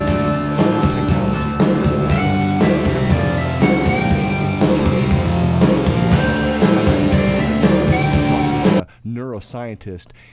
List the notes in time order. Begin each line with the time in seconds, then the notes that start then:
Already playing: D5
0.06 D2 D3 A3 D4 A4, kick, open hi-hat
0.32 A3 D4 A4
0.56 A2 D3 A3 D4 E4 A4, snare, open hi-hat
0.82 G2 G3 A3 D4 G4 A4, kick
1.07 C2 C3 D3 G3 A3 C4 D4 A4, kick, open hi-hat
1.33 D2 D3 A3 D4 A4
1.59 D2 D3 A3 D4 A4, snare, open hi-hat
1.83 D2 D3 A3 D4 A4, kick
2.08 G1 G2 D3 G3 F#5, kick, open hi-hat
2.59 D2 D3 A3 D4, snare, open hi-hat
2.63 E5
2.84 C2 C3 G3 C4, kick
3.10 F1 F2 C3 F3 D5, kick, open hi-hat
3.38 E5
3.60 C#2 C#3 G#3 C#4 F#5, snare, open hi-hat
3.86 A#1 A#2 F3 A#3 G5, kick
4.10 G1 G2 D3 G3, kick, open hi-hat
4.59 D2 D3 A3 D4, snare, open hi-hat
4.86 C2 C3 G3 C4, kick
5.11 F1 F2 C3 F3, kick, open hi-hat
5.60 C#2 C#3 G#3 C#4, snare, open hi-hat
5.86 A#1 A#2 F3 A#3, kick
6.11 D2 D3 A3 D4 C5, kick, crash
6.37 crash
6.61 A2 A3 E4 A4, snare, crash
6.85 G2 G3 D4 G4, kick, crash
7.11 C2 C3 G3 C4 D5, kick, crash
7.37 D2 D3 A3 E5, crash
7.61 D2 D3 A3 D5, snare, crash
7.87 D2 D3 A3 D4, kick, crash
7.92 G5
8.12 D2 D3 A3 D4, kick, crash
8.39 F#5, crash
8.62 A2 A3 E4 A4, snare, crash